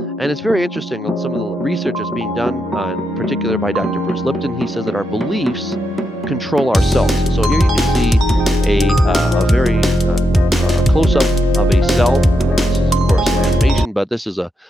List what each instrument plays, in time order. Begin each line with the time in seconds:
Already playing: ambient pad F3 C#4 C6, tine electric piano F3 F4 C5 D#5
0.24 high bongo
0.50 high bongo
0.75 high bongo
1.07 ambient pad F2 G#3 D#4 A#4, tine electric piano F3 F4 G#4 C5 C#5, high bongo
1.11 tine electric piano D#5
1.35 high bongo
1.61 high bongo
1.86 high bongo
1.95 synth bell C6
2.04 synth bell C6
2.12 high bongo
2.21 synth bell G#5
2.46 high bongo
2.72 synth bell A#5, high bongo
2.98 high bongo
3.24 high bongo
3.50 high bongo
3.75 synth bell C6
3.81 tine electric piano F3 C#4 A#4, ambient pad G3 F4 C#5, high bongo
3.86 tine electric piano G5
4.09 high bongo
4.35 high bongo
4.61 high bongo
4.87 high bongo
5.21 high bongo
5.46 high bongo
5.72 high bongo
5.98 high bongo
6.23 high bongo
6.58 high bongo
6.74 detuned saw bass F1, tine electric piano F3 D#4 G#4 G5, ambient pad D#4 G#4, kick, closed hi-hat, crash
6.92 closed hi-hat, high bongo
6.98 tine electric piano F3 D#4 G#4
7.03 tine electric piano G5
7.09 snare, closed hi-hat
7.26 closed hi-hat
7.43 synth bell C6, closed hi-hat
7.52 synth bell C6
7.59 detuned saw bass F1, tine electric piano F3 D#4 G#4 G5, kick, closed hi-hat
7.69 synth bell G#5
7.78 detuned saw bass F1, snare, closed hi-hat
7.84 tine electric piano F3 D#4 G#4
7.89 tine electric piano G5
7.95 snare, closed hi-hat
8.04 closed hi-hat
8.12 detuned saw bass F1, kick, closed hi-hat
8.21 synth bell A#5
8.29 kick, closed hi-hat, high bongo
8.36 tine electric piano F3 D#4 G#4
8.40 tine electric piano G5
8.46 snare, closed hi-hat
8.64 closed hi-hat
8.79 tine electric piano F3 D#4 G#4 G5, closed hi-hat
8.89 synth bell D#6
8.97 detuned saw bass D#1, tine electric piano F3 D#4 G#4 G5, kick, closed hi-hat
9.06 tine electric piano F3 D#4 G#4 G#5
9.15 detuned saw bass A#1, synth bell F6, snare, closed hi-hat
9.30 tine electric piano F3 F4 C5, closed hi-hat
9.34 tine electric piano D#5
9.41 closed hi-hat
9.49 detuned saw bass F1, ambient pad F3 C#4 C5, kick, closed hi-hat
9.66 closed hi-hat, high bongo
9.73 tine electric piano F3 F4 C5
9.77 tine electric piano D#5
9.83 snare, closed hi-hat
10.00 closed hi-hat
10.18 closed hi-hat
10.34 detuned saw bass F1, tine electric piano F3 F4 C5 D#5, kick, closed hi-hat
10.52 detuned saw bass F1, snare, closed hi-hat
10.59 tine electric piano F3 F4 C5
10.63 tine electric piano D#5
10.69 snare, closed hi-hat
10.78 closed hi-hat
10.86 detuned saw bass F1, kick, closed hi-hat
11.03 kick, closed hi-hat, high bongo
11.10 tine electric piano F3 F4 C5
11.15 tine electric piano D#5
11.20 snare, closed hi-hat, high bongo
11.29 closed hi-hat
11.37 closed hi-hat
11.54 tine electric piano F3 F4 C5 D#5, closed hi-hat
11.71 detuned saw bass F1, tine electric piano F3 F4 C5 D#5, kick, closed hi-hat
11.80 tine electric piano F3 F4 C5 F5
11.89 snare, closed hi-hat
11.98 kick
12.04 detuned saw bass F1, tine electric piano F3 F4 G#4 C5 C#5, ambient pad G#3 D#4 C6, closed hi-hat
12.09 tine electric piano D#5
12.15 closed hi-hat
12.23 detuned saw bass F1, kick, closed hi-hat
12.40 closed hi-hat, high bongo
12.47 tine electric piano F3 F4 G#4 C5 C#5
12.52 tine electric piano D#5
12.58 snare, closed hi-hat
12.75 closed hi-hat
12.92 synth bell C6, closed hi-hat
13.01 synth bell C6
13.08 detuned saw bass F1, tine electric piano F3 F4 G#4 C5 C#5 D#5, kick, closed hi-hat
13.18 synth bell G#5
13.26 detuned saw bass F1, snare, closed hi-hat
13.33 tine electric piano F3 F4 G#4 C5 C#5
13.37 tine electric piano D#5
13.44 snare, closed hi-hat
13.53 closed hi-hat
13.61 detuned saw bass F1, kick, closed hi-hat
13.70 synth bell A#5
13.78 kick, closed hi-hat, high bongo